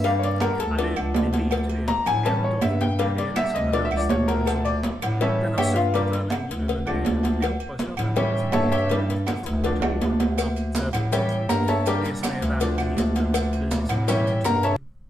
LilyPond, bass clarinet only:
\new Staff \with { instrumentName = "Bass clarinet" } { \clef bass \time 4/4 \key d \minor \tempo 4 = 162 g,4. d,4 cis,8 d,4~ | d,4. a,4. g,4~ | g,8 r4 d,4 cis,8 d,4~ | d,4. a,4. g,4~ |
g,4. d,4 cis,8 d,4~ | d,8 r4 a,4. g,4~ | g,4. d,4 cis,8 d,4~ | d,4. a,4. g,4~ |
g,8 r4 d,4. d,4~ | d,4. a,4. g,4 | }